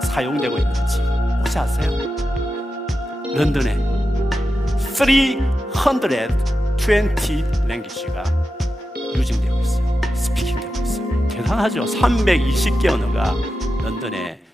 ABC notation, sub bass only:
X:1
M:4/4
L:1/16
Q:"Swing 16ths" 1/4=84
K:Bbdor
V:1 name="Sub bass" clef=bass
z3 B,,,8 z F,,, z3 | z3 A,,,8 z E,,, z C,, z | z3 A,,,8 z3 E,, z | z3 B,,,8 z F,,, z D,, z |
z3 B,,,8 z F,,, z3 |]